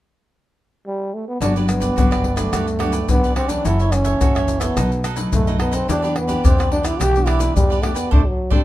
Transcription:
0.87 trombone G3
1.14 trombone A3
1.28 trombone B3
1.41 upright bass G1, nylon-string guitar G2 F#3 B3 D4, trombone D4, cavaquinho F#4 G4 B4 D5, pandeiro, maracas, surdo
1.56 nylon-string guitar F#3 B3 D4, cavaquinho G4 B4 D5, pandeiro, maracas
1.68 trombone B3, muted cavaquinho stroke, pandeiro, tamborim, maracas
1.80 cavaquinho G4 B4 D5, pandeiro, maracas, surdo
1.96 upright bass G1, nylon-string guitar D3 F#3 B3 D4, cavaquinho F#4 G4 B4 D5, pandeiro, maracas, surdo
2.11 cavaquinho G4 B4 D5, pandeiro, tamborim, maracas
2.24 pandeiro
2.36 nylon-string guitar F#3 B3 D4, trombone A3, cavaquinho G4 B4 D5, pandeiro, tamborim, maracas, surdo
2.52 upright bass D2, nylon-string guitar G2, cavaquinho F#4 G4 B4 D5, pandeiro, tamborim, maracas, surdo
2.67 muted cavaquinho stroke, pandeiro, maracas
2.79 nylon-string guitar F#3 B3 D4, cavaquinho F#4 G4 B4 D5, pandeiro, tamborim
2.92 cavaquinho G4 B4 D5, pandeiro, maracas
3.09 upright bass D2, nylon-string guitar D3 F#3 B3 D4, trombone B3, pandeiro, maracas, surdo
3.24 cavaquinho G4 B4 D5, pandeiro, maracas, surdo
3.36 trombone C4, cavaquinho F#4 G4 B4 D5, pandeiro, tamborim
3.49 nylon-string guitar E3 A3 C#4, trombone D4, cavaquinho G4 B4 D5, pandeiro, maracas, surdo
3.65 upright bass F#1, nylon-string guitar F#2, trombone E4, cavaquinho F#4 A4 C#5 E5, pandeiro, maracas, surdo
3.79 cavaquinho A4 C#5 E5, pandeiro, maracas
3.92 nylon-string guitar E3 A3 C#4, trombone C#4, muted cavaquinho stroke, pandeiro, tamborim, maracas
4.04 cavaquinho A4 C#5 E5, pandeiro, maracas, surdo
4.21 upright bass F#1, nylon-string guitar C#3, cavaquinho F#4 A4 C#5 E5, pandeiro, maracas, surdo
4.35 nylon-string guitar E3 A3 C#4, cavaquinho A4 C#5 E5, pandeiro, tamborim, maracas
4.48 pandeiro, maracas
4.60 trombone B3, cavaquinho A4 C#5 E5, pandeiro, tamborim, maracas, surdo
4.77 upright bass B1, nylon-string guitar B2 F#3 A3 D#4, cavaquinho D#4 A4 B4 D#5, pandeiro, tamborim, maracas, surdo
4.92 muted cavaquinho stroke, pandeiro, maracas
5.04 cavaquinho D#4 A4 B4 D#5, pandeiro, tamborim, maracas
5.16 nylon-string guitar F#3 A3 D#4, cavaquinho A4 B4 D#5, pandeiro, maracas
5.33 upright bass B1, nylon-string guitar F#2, trombone A3, pandeiro, maracas, surdo
5.47 nylon-string guitar F#3 A3 D#4, cavaquinho A4 B4 D#5, pandeiro, maracas, surdo
5.59 trombone B3, cavaquinho D#4 A4 B4 D#5, pandeiro, tamborim
5.71 trombone C4, cavaquinho A4 B4 D#5, pandeiro, maracas, surdo
5.88 upright bass E2, nylon-string guitar E3 B3 D4 G4, trombone D4, cavaquinho E4 G4 B4 D5, pandeiro, maracas, surdo
6.02 nylon-string guitar B3 D4 G4, cavaquinho G4 B4 D5, pandeiro, maracas
6.15 trombone B3, muted cavaquinho stroke, pandeiro, tamborim
6.27 nylon-string guitar B3 D4 G4, cavaquinho G4 B4 D5, pandeiro, maracas, surdo
6.43 upright bass E2, nylon-string guitar B2, trombone C4, cavaquinho E4 G4 B4 D5, pandeiro, maracas, surdo
6.58 cavaquinho G4 B4 D5, pandeiro, tamborim, maracas
6.72 nylon-string guitar B3 D4 G4, trombone D4, pandeiro
6.83 trombone E4, cavaquinho G4 B4 D5, pandeiro, tamborim, maracas, surdo
6.99 upright bass B1, nylon-string guitar E3, cavaquinho E4 G4 B4 D5, trombone G4, pandeiro, tamborim, maracas, surdo
7.14 nylon-string guitar B3 D4 G4, muted cavaquinho stroke, pandeiro, maracas
7.26 cavaquinho E4 G4 B4 D5, trombone E4, pandeiro, tamborim, surdo
7.39 nylon-string guitar B3 D4 G4, cavaquinho G4 B4 D5, pandeiro, maracas
7.56 upright bass E2, nylon-string guitar B2, trombone G3, pandeiro, maracas, surdo
7.70 cavaquinho G4 B4 D5, pandeiro, maracas, surdo
7.82 trombone A3, nylon-string guitar B3 D4 G4, cavaquinho E4 G4 B4 D5, pandeiro, tamborim
7.94 trombone B3, cavaquinho G4 B4 D5, pandeiro, maracas, surdo
8.11 upright bass D2, nylon-string guitar A3 C4 D4, trombone A3, cavaquinho A4 C5 D5, surdo
8.27 trombone F#3
8.50 upright bass D2, trombone G3, nylon-string guitar A3 C4 D4, cavaquinho A4 C5 D5, surdo

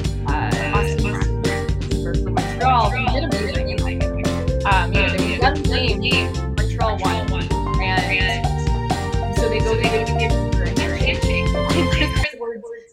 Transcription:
0.04 fingered electric bass G1, tonewheel organ D3 A#3 G4, kick, closed hi-hat, tambourine
0.28 upright piano G3 A#3 D4, kick, closed hi-hat
0.40 fingered electric bass A1
0.51 fingered electric bass G1, clean electric guitar D4 G4 A#4 D5, snare, closed hi-hat, tambourine
0.75 fingered electric bass D2, upright piano A#4, kick, closed hi-hat
0.87 closed hi-hat
0.98 fingered electric bass A#1, upright piano G3 A#3 D4, kick, closed hi-hat, tambourine
1.21 fingered electric bass A1, kick, closed hi-hat
1.44 fingered electric bass F1, clean electric guitar D4 G4 A#4 D5, upright piano A#4, snare, closed hi-hat, tambourine
1.57 closed hi-hat
1.69 fingered electric bass F#1, kick, closed hi-hat
1.81 snare
1.90 fingered electric bass G1, upright piano G3 A#3 D4, kick, closed hi-hat, tambourine
2.14 kick, closed hi-hat
2.27 fingered electric bass A1
2.37 fingered electric bass G1, clean electric guitar D4 G4 A#4 D5, upright piano G5, snare, closed hi-hat, tambourine
2.60 fingered electric bass D2, upright piano F5, closed hi-hat
2.78 upright piano F#5
2.84 fingered electric bass A#1, upright piano G5, kick, closed hi-hat, tambourine
3.07 fingered electric bass A1, upright piano G5, kick, closed hi-hat
3.30 fingered electric bass D#1, clean electric guitar D4 G4 A#4 D5, upright piano D5, snare, closed hi-hat, tambourine
3.53 fingered electric bass E1, upright piano C5, kick, closed hi-hat
3.76 fingered electric bass F1, upright piano F3 A3 C4, tonewheel organ F3 C4 A4, kick, closed hi-hat, tambourine
4.00 upright piano D5, kick, closed hi-hat
4.14 fingered electric bass G1
4.23 fingered electric bass F1, clean electric guitar C4 F4 A4 C5, upright piano D5, snare, closed hi-hat, tambourine
4.39 upright piano B4
4.47 fingered electric bass C2, upright piano C5, kick, closed hi-hat
4.60 closed hi-hat
4.71 fingered electric bass A1, kick, closed hi-hat, tambourine
4.94 fingered electric bass F1, upright piano F3 A3 C4 D5, kick, closed hi-hat
5.07 snare
5.18 fingered electric bass D#1, clean electric guitar C4 F4 A4 C5, snare, closed hi-hat, tambourine
5.30 closed hi-hat
5.42 fingered electric bass E1, upright piano G4, kick, closed hi-hat
5.54 snare
5.64 fingered electric bass F1, upright piano F3 A3 C4 A4, kick, closed hi-hat, tambourine
5.88 upright piano G4, kick, closed hi-hat
5.99 fingered electric bass G1
6.11 fingered electric bass F1, clean electric guitar C4 F4 A4 C5, snare, closed hi-hat, tambourine
6.34 fingered electric bass C2, horn section C4 F4 A4, closed hi-hat
6.57 fingered electric bass A1, kick, closed hi-hat, tambourine
6.81 fingered electric bass F1, horn section C4 F4 A4, upright piano G5, kick, closed hi-hat
7.04 fingered electric bass F1, clean electric guitar C4 F4 A4 C5, horn section C4 F4 A4, upright piano A5, snare, closed hi-hat, tambourine
7.28 fingered electric bass F#1, kick, closed hi-hat
7.40 snare
7.50 fingered electric bass G1, tonewheel organ D3 A#3 G4, upright piano G3 A#3 D4 A#5, violin section A#4 A#5, kick, closed hi-hat, tambourine
7.66 upright piano C6
7.74 kick, closed hi-hat
7.82 fingered electric bass A1, upright piano A#5
7.97 clean electric guitar D4 G4 A#4 D5, upright piano G5, snare, closed hi-hat, tambourine
8.20 fingered electric bass G1, kick, closed hi-hat
8.29 upright piano F5
8.33 closed hi-hat
8.44 fingered electric bass D2, upright piano G5, kick, closed hi-hat, tambourine
8.67 fingered electric bass A#1, kick, closed hi-hat
8.75 upright piano A#5
8.90 fingered electric bass F1, clean electric guitar D4 G4 A#4 D5, upright piano G5, snare, closed hi-hat, tambourine
9.02 closed hi-hat
9.13 fingered electric bass F#1, kick, closed hi-hat
9.22 upright piano F5
9.36 fingered electric bass G1, upright piano G3 A#3 D4 D5, kick, closed hi-hat, tambourine
9.60 kick, closed hi-hat
9.72 fingered electric bass A1
9.83 fingered electric bass G1, clean electric guitar D4 G4 A#4 D5, upright piano F5, snare, closed hi-hat, tambourine
10.06 fingered electric bass D2, closed hi-hat
10.15 upright piano F5, closed hi-hat
10.30 fingered electric bass A#1, upright piano G3 A#3 D4 D5, kick, closed hi-hat, tambourine
10.52 fingered electric bass A1, kick, closed hi-hat
10.65 snare
10.76 fingered electric bass D#1, clean electric guitar D4 G4 A#4 D5, snare, closed hi-hat, tambourine
10.89 violin section F4 F5, closed hi-hat
11.00 fingered electric bass E1, violin section G4 G5, upright piano C5, kick, closed hi-hat
11.07 violin section A4 A5
11.13 violin section A#4 A#5, snare
11.22 fingered electric bass F1, upright piano F3 A3 C4, tonewheel organ F3 C4 A4, violin section C5 C6, kick, closed hi-hat, tambourine
11.46 kick, closed hi-hat
11.54 fingered electric bass G1, upright piano D5
11.69 fingered electric bass F1, clean electric guitar C4 F4 A4 C5, upright piano C5, snare, closed hi-hat, tambourine
11.93 fingered electric bass C2, kick, closed hi-hat
12.16 fingered electric bass A1, kick, closed hi-hat, tambourine

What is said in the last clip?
uh, Austin Matthews, a receiver for Montreal, who did amazing. Um, you know, they were done the game. Montreal won, and so they go so to they go to give her a handshake, handshake. and Chris, Chris Edwards